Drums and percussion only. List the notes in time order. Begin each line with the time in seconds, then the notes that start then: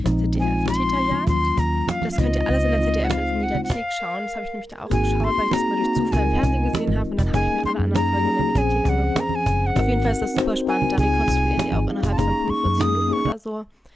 0.06 cajon bass, muted conga
0.35 cajon slap, muted conga
0.66 cajon slap, high conga
0.96 cajon slap
1.11 low conga
1.26 cajon bass, cajon slap, muted conga
1.43 cajon slap
1.56 cajon bass, muted conga
1.88 cajon slap, high conga
2.02 cajon slap, high conga
2.18 cajon bass, high conga
2.48 cajon slap, muted conga
2.78 cajon slap, muted conga
2.93 cajon slap
3.10 cajon slap, high conga
3.39 cajon slap
3.55 low conga
3.70 cajon bass, cajon slap
4.91 cajon bass, muted conga
5.20 cajon slap, muted conga
5.51 cajon slap, high conga
5.81 cajon slap
5.96 low conga
6.12 cajon bass, cajon slap, muted conga
6.29 cajon slap
6.42 cajon bass, muted conga
6.73 cajon slap, high conga
6.87 cajon slap, high conga
7.04 cajon slap
7.18 cajon bass
7.33 cajon bass, muted conga
7.63 cajon slap, muted conga
7.95 cajon slap, high conga
8.24 cajon slap
8.39 low conga
8.55 cajon bass, cajon slap, muted conga
8.71 cajon slap
8.85 cajon bass
9.16 cajon slap, high conga
9.29 cajon slap, high conga
9.46 cajon bass
9.76 cajon bass, muted conga
10.05 cajon slap, muted conga
10.36 cajon slap, high conga
10.66 cajon slap
10.82 low conga
10.97 cajon bass, cajon slap, muted conga
11.14 cajon slap
11.27 cajon bass, muted conga
11.57 cajon slap, high conga
11.72 cajon slap, high conga
11.88 cajon slap
12.03 cajon bass
12.18 cajon bass, muted conga
12.48 cajon slap, muted conga
12.64 cajon slap
12.80 cajon slap, high conga
13.09 cajon slap
13.25 low conga